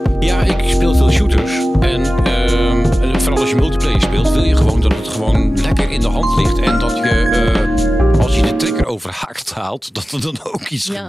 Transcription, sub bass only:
X:1
M:4/4
L:1/16
Q:"Swing 16ths" 1/4=136
K:Fm
V:1 name="Sub bass" clef=bass
F,,,6 F,,,2 C,,3 C,, z3 A,,, | F,,,6 F,,,8 z2 | F,,,6 F,,,2 C,,3 C,, z3 A,,, | E,,,6 E,,,8 z2 |
E,,,6 E,,,2 B,,,3 B,,, z3 A,,, |]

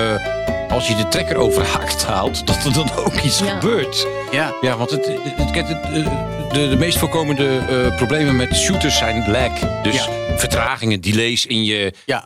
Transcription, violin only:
X:1
M:4/4
L:1/8
Q:1/4=134
K:Dm
V:1 name="Violin"
g e2 e4 d- | d2 f g f d2 ^c- | ^c6 e f- | f3 e d3 f |
a g4- g e f- | f3 e d3 d |]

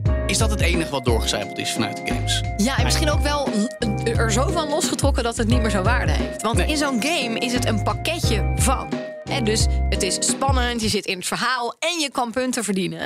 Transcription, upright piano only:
X:1
M:4/4
L:1/8
Q:"Swing 16ths" 1/4=88
K:Bbdor
V:1 name="Upright piano" clef=bass
[C,D,F,A,]2 z [D,F,A,C]2 [D,F,A,C]2 z | [E,G,B,C]2 z [E,G,B,C]2 [E,G,B,C]2 z | [C,D,F,A,]2 z [D,F,A,C]2 [D,F,A,C]2 z | [E,G,B,C]2 z [E,G,B,C]2 [E,G,B,C]2 z |]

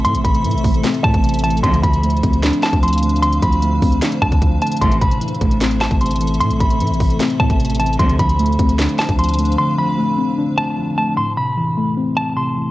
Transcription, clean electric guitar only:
X:1
M:4/4
L:1/8
Q:1/4=151
K:Am
V:1 name="Clean electric guitar"
c' b3 z a2 a | c' b3 z a c'2 | c' b3 z a2 a | c' b3 z a c'2 |
c' b3 z a2 a | c' b3 z a c'2 | c' b3 z a2 a | c' b3 z a c'2 |]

